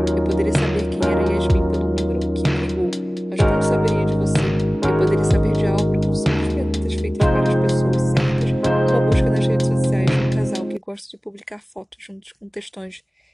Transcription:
Already playing: slap bass D#2, tine electric piano F#3 C#4 D#4 F4 A#4
0.07 closed hi-hat
0.31 closed hi-hat
0.55 snare, closed hi-hat
0.79 closed hi-hat
1.01 slap bass D#2, tine electric piano F#3 C#4 D#4 F4 A#4, closed hi-hat
1.26 closed hi-hat
1.50 kick, closed hi-hat
1.74 closed hi-hat
1.98 closed hi-hat
2.22 closed hi-hat
2.45 snare, closed hi-hat
2.69 closed hi-hat
2.93 closed hi-hat
3.17 closed hi-hat
3.39 slap bass G#1, tine electric piano G#3 C#4 D#4 F#4 A#4, kick, closed hi-hat
3.64 closed hi-hat
3.88 closed hi-hat
4.12 closed hi-hat
4.35 snare, closed hi-hat
4.59 closed hi-hat
4.82 slap bass G#1, tine electric piano G#3 C#4 D#4 F#4 A#4, closed hi-hat
5.07 closed hi-hat
5.31 kick, closed hi-hat
5.55 closed hi-hat
5.78 closed hi-hat
6.02 closed hi-hat
6.26 slap bass D#2, snare, closed hi-hat
6.50 closed hi-hat
6.74 closed hi-hat
6.98 closed hi-hat
7.20 slap bass F1, tine electric piano G#3 C4 D#4 F4 C5, kick, closed hi-hat
7.45 closed hi-hat
7.69 closed hi-hat
7.93 closed hi-hat
8.17 snare, closed hi-hat
8.41 closed hi-hat
8.63 slap bass F1, tine electric piano G#3 C4 D#4 F4 C5, closed hi-hat
8.88 closed hi-hat
9.12 kick, closed hi-hat
9.36 closed hi-hat
9.60 closed hi-hat
9.84 closed hi-hat
10.07 snare, closed hi-hat
10.32 closed hi-hat
10.55 closed hi-hat

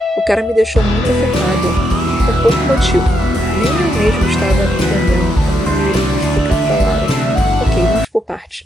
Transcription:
Already playing: analog synth lead E5
0.74 picked electric bass E1, distorted electric guitar E2 B2, string machine E3 G3 F#4, kick, crash, tambourine
0.79 distorted electric guitar E3
0.90 distorted electric guitar B2 E3
1.04 picked electric bass E1, distorted electric guitar E2 B2 E3, analog synth lead B4, open hi-hat, tambourine
1.19 distorted electric guitar B2 E3
1.33 picked electric bass D2, distorted electric guitar E2 B2 E3, analog synth lead D5, snare, open hi-hat, tambourine
1.62 picked electric bass E1, distorted electric guitar E2 B2 E3, open hi-hat, tambourine
1.76 distorted electric guitar B2 E3, kick
1.90 picked electric bass E2, analog synth lead E5, kick, open hi-hat, tambourine
2.05 distorted electric guitar B2 E3, snare
2.20 picked electric bass E1, distorted electric guitar E2 B2 E3, kick, open hi-hat, tambourine
2.48 picked electric bass D2, distorted electric guitar E2 B2 E3, snare, open hi-hat, tambourine
2.76 picked electric bass E1, distorted electric guitar E2 B2 E3, analog synth lead F#5, kick, open hi-hat, tambourine
2.91 distorted electric guitar B2 E3
3.05 picked electric bass E1, distorted electric guitar E2 B2 E3, analog synth lead E5, kick, open hi-hat, tambourine
3.20 distorted electric guitar B2 E3
3.34 picked electric bass E1, distorted electric guitar E2 B2 E3, open hi-hat
3.49 distorted electric guitar B2 E3
3.63 picked electric bass D2, distorted electric guitar E2 B2 E3, analog synth lead D5, snare, open hi-hat, tambourine
3.92 picked electric bass E1, distorted electric guitar E2 B2 E3, open hi-hat, tambourine
4.05 distorted electric guitar B2 E3, kick
4.21 picked electric bass E2, analog synth lead C5, kick, open hi-hat, tambourine
4.34 distorted electric guitar B2 E3, snare
4.49 picked electric bass E1, distorted electric guitar E2 B2 E3, kick, open hi-hat, tambourine
4.78 picked electric bass D2, distorted electric guitar E2 B2 E3, analog synth lead B4, snare, open hi-hat, tambourine
5.07 distorted electric guitar E2 B2 E3, picked electric bass E2, kick, open hi-hat, tambourine
5.21 distorted electric guitar B2 E3
5.35 picked electric bass D2, distorted electric guitar D3 A3 D4, string machine D4, kick, open hi-hat, tambourine
5.50 distorted electric guitar A3 D4
5.64 picked electric bass D2, distorted electric guitar D3 A3 D4, analog synth lead C5, open hi-hat, tambourine
5.79 distorted electric guitar A3 D4
5.93 picked electric bass C2, distorted electric guitar D3 A3 D4, analog synth lead D5, snare, open hi-hat, tambourine
6.21 picked electric bass D2, distorted electric guitar D3 A3 D4, open hi-hat, tambourine
6.36 distorted electric guitar A3 D4, kick
6.50 picked electric bass D3, analog synth lead E5, kick, open hi-hat, tambourine
6.65 distorted electric guitar A3 D4
6.79 picked electric bass D2, distorted electric guitar D3 A3 D4, kick, open hi-hat, tambourine
7.08 picked electric bass C3, distorted electric guitar D3 A3 D4, snare, open hi-hat, tambourine
7.35 picked electric bass G1, distorted electric guitar D3 A3, analog synth lead F#5, kick, open hi-hat, tambourine
7.40 distorted electric guitar D4
7.52 distorted electric guitar A3 D4
7.64 picked electric bass A1, distorted electric guitar A2 E3, string machine C4 A4, analog synth lead E5, kick, open hi-hat
7.68 distorted electric guitar A3
7.80 distorted electric guitar E3 A3
7.93 picked electric bass A1, distorted electric guitar A2 E3 A3, open hi-hat

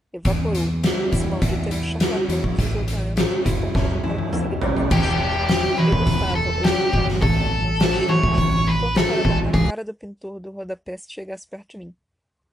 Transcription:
0.25 steel-string acoustic guitar E2, fretless electric bass E2, kick, closed hi-hat
0.55 closed hi-hat
0.83 steel-string acoustic guitar G3, snare, closed hi-hat
1.12 fretless electric bass E2, steel-string acoustic guitar E4, kick, closed hi-hat
1.42 fretless electric bass E2, steel-string acoustic guitar B3, kick, closed hi-hat
1.71 steel-string acoustic guitar E4, closed hi-hat
2.00 steel-string acoustic guitar G3, snare, closed hi-hat
2.29 fretless electric bass E2, steel-string acoustic guitar E4, closed hi-hat
2.44 fretless electric bass A#1, kick
2.58 fretless electric bass A1, steel-string acoustic guitar A2, kick, closed hi-hat
2.88 closed hi-hat
3.16 steel-string acoustic guitar A3, snare, closed hi-hat
3.45 fretless electric bass F#1, steel-string acoustic guitar E4, kick, closed hi-hat
3.74 fretless electric bass F#1, steel-string acoustic guitar C#4, kick, snare
4.03 steel-string acoustic guitar E4, high tom
4.18 high tom
4.33 steel-string acoustic guitar A3, mid tom
4.61 steel-string acoustic guitar E4, floor tom
4.77 floor tom
4.90 fretless electric bass E1, steel-string acoustic guitar E2 B2 E3, lead electric guitar G4, kick, crash
5.20 steel-string acoustic guitar E2 B2
5.48 steel-string acoustic guitar E2 B2, snare, open hi-hat
5.77 steel-string acoustic guitar E2 B2 E3, lead electric guitar B4
5.92 fretless electric bass E1, kick
6.07 fretless electric bass E1, steel-string acoustic guitar E2 B2, kick, open hi-hat
6.35 steel-string acoustic guitar E2 B2, lead electric guitar A4
6.64 steel-string acoustic guitar E2 B2, lead electric guitar G4, snare, open hi-hat
6.93 fretless electric bass G1, steel-string acoustic guitar E2 B2 E3, kick
7.09 snare
7.21 fretless electric bass A1, steel-string acoustic guitar A2 E3 A3, lead electric guitar A4, kick, open hi-hat
7.50 steel-string acoustic guitar A2 E3
7.79 steel-string acoustic guitar A2 E3, snare, open hi-hat
8.08 steel-string acoustic guitar A2 E3 A3, lead electric guitar C#5
8.23 fretless electric bass C#2, kick
8.37 fretless electric bass A1, steel-string acoustic guitar A2 E3, kick, open hi-hat
8.66 steel-string acoustic guitar A2 E3, lead electric guitar B4
8.95 steel-string acoustic guitar A2 E3, lead electric guitar A4, snare, open hi-hat
9.24 fretless electric bass A1, steel-string acoustic guitar A2 E3 A3, kick
9.53 fretless electric bass C#2, steel-string acoustic guitar C#3 E3 G#3, lead electric guitar G#4, kick, open hi-hat

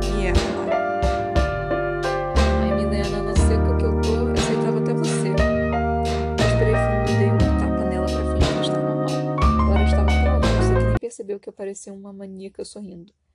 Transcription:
Already playing: upright bass G1, grand piano A3 A#3 F4, tonewheel organ F4 G4 D5
0.02 closed hi-hat
0.34 upright bass G2, snare, closed hi-hat
0.67 grand piano D5 E5
0.72 grand piano F5
1.02 grand piano D5 F5, kick, snare, closed hi-hat
1.35 upright bass G1, grand piano F4 D5, kick, closed hi-hat
1.71 grand piano F4 D5
2.03 grand piano G4 C5, closed hi-hat
2.35 upright bass D2, grand piano G4 C5, snare, closed hi-hat
2.71 grand piano D5
3.02 upright bass G1, closed hi-hat
3.35 upright bass D#2, grand piano G3 D#4 F4, tonewheel organ A#3 G4 A#4, kick, closed hi-hat
4.03 closed hi-hat
4.36 upright bass D#3, snare, closed hi-hat
5.04 snare, closed hi-hat
5.34 upright bass D#2, grand piano D5, kick, closed hi-hat
5.39 grand piano D#5
5.73 grand piano F5
6.05 snare, closed hi-hat
6.38 upright bass A#1, grand piano D#5, snare, closed hi-hat
6.73 grand piano G4 D#5
7.06 upright bass A1, closed hi-hat
7.38 upright bass D2, grand piano F#3 C4 D#4, tonewheel organ C4 D#4 F#4 D#5, kick, closed hi-hat
8.07 closed hi-hat
8.40 upright bass D3, snare, closed hi-hat
9.08 closed hi-hat
9.38 grand piano C#6 D6, closed hi-hat
9.42 upright bass D2, kick
9.59 grand piano C6
9.76 grand piano F#5
9.93 grand piano D5
10.08 grand piano F#5, closed hi-hat
10.26 grand piano D5
10.42 upright bass A1, grand piano C5, snare, closed hi-hat
10.59 grand piano F#4
10.75 grand piano C5

